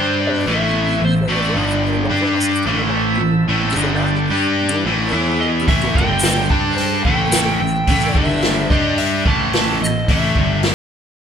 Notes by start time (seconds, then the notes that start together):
Already playing: G2 G3 D4 G4 C5 D5
0.20 D5
0.46 A1 A2 E3 A3 C#4 F4 A#4 E5 F5
0.68 C4 E4 A4 E5
1.01 A1 A2 E3
1.05 C5
1.28 A1 A2 E3 A3
1.32 D5
1.55 G1 G2 D3 G3
1.59 D#4 G#4 D#5
1.78 D4 G4 D5
2.09 G2 G3 D4 G4
2.66 A1 A2 E3 A3 C#4 F4 A#4 F5
2.86 C4 E4 A4 E5
3.19 A1 A2 E3
3.47 A1 A2 E3 A3
3.74 G1 G2 D3 G3 D#4 G#4 D#5
3.94 D4 G4 D5
4.30 G2 G3 D4 G4
4.85 A1 A2 E3 A3
5.13 E2 E3 B3 E4 B4 E5
5.41 D#5
5.68 A1 A2 E3 A3 E5, kick, open hi-hat
5.93 G1 G2 D3 G3 D#4 G#4 D#5 G5, kick
6.11 D4 G4 D5
6.22 snare, open hi-hat
6.50 G2 G3 D4 G4 A5, kick
6.77 A5, open hi-hat
7.05 A1 A2 E3 A3 C4 E4 A4 E5 G5, kick
7.32 snare, open hi-hat
7.60 A1 A2 E3 G5
7.87 A1 A2 E3 A3, kick, open hi-hat
8.14 G1 G2 D3 G3 D4 G4 D5 E5, kick
8.42 snare, open hi-hat
8.70 G2 G3 D4 G4 D#5, kick
8.98 E5, open hi-hat
9.25 A1 A2 E3 A3 C#4 F4 A#4 F5 A5, kick
9.42 C4 E4 A4 E5
9.53 snare, open hi-hat
9.80 A1 A2 E3 D#5
10.08 A1 A2 E3 A3 E5, kick, open hi-hat
10.34 G1 G2 D3 G3 D4 G4 D5, kick
10.63 snare, open hi-hat